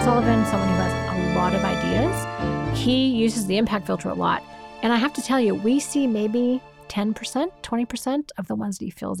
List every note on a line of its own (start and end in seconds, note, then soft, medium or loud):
0.00 0.17 D2 loud
0.00 0.17 D2 medium
0.00 0.17 D3 medium
0.00 0.17 G3 medium
0.00 0.17 A#3 medium
0.00 0.16 D4 medium
0.00 0.16 G4 medium
0.00 0.17 G4 medium
0.00 0.16 A#4 medium
0.00 0.17 A#4 medium
0.00 0.17 D5 medium
0.00 0.22 G5 loud
0.00 0.20 C6 loud
0.20 0.41 A1 medium
0.20 0.41 A2 medium
0.20 0.41 E3 medium
0.20 0.41 A3 medium
0.20 0.41 C#4 medium
0.20 0.41 E4 medium
0.20 0.41 A4 medium
0.20 1.13 C#5 medium
0.20 1.98 E5 medium
0.20 1.99 A5 loud
0.20 1.13 C#6 loud
0.44 1.13 E1 loud
0.44 1.14 E1 medium
0.44 1.14 E2 medium
0.44 1.13 E3 medium
0.44 1.14 A3 medium
0.44 1.13 C#4 medium
0.44 1.14 C#4 medium
0.44 1.13 E4 medium
0.44 1.13 A4 medium
0.44 1.15 A4 medium
1.15 1.86 D2 medium
1.15 1.86 D3 medium
1.15 1.85 F3 medium
1.15 1.86 A3 medium
1.15 1.86 D4 medium
1.15 1.86 F4 medium
1.15 1.86 A4 medium
1.15 2.15 D6 loud
1.19 1.87 A4 medium
1.89 2.10 A1 loud
1.89 2.10 A1 medium
1.89 2.10 A2 medium
1.89 2.10 F3 medium
1.89 2.10 A3 medium
1.89 2.10 D4 medium
1.89 2.10 F4 medium
1.89 2.10 A4 medium
2.04 2.73 F4 soft
2.04 2.73 A4 medium
2.04 2.74 D5 medium
2.14 2.64 F5 medium
2.38 2.60 D2 medium
2.38 2.60 D3 medium
2.38 2.60 F3 medium
2.38 2.60 A3 medium
2.38 2.60 D4 medium
2.38 2.60 F4 medium
2.38 2.60 A4 medium
2.63 2.84 A1 medium
2.63 2.85 A1 medium
2.63 2.84 A2 medium
2.63 2.84 E3 medium
2.63 2.84 A3 medium
2.63 2.84 C#4 medium
2.63 2.85 G4 medium
2.63 2.85 A4 medium
2.63 2.75 G5 medium
2.89 3.12 A5 medium
3.13 3.34 D2 soft
3.13 7.96 D2 medium
3.13 7.96 A3 soft
3.13 7.78 D4 medium
3.13 7.96 D4 soft
3.13 7.78 F4 medium
3.13 7.96 F4 medium
3.13 7.78 A4 medium
3.13 7.79 A5 medium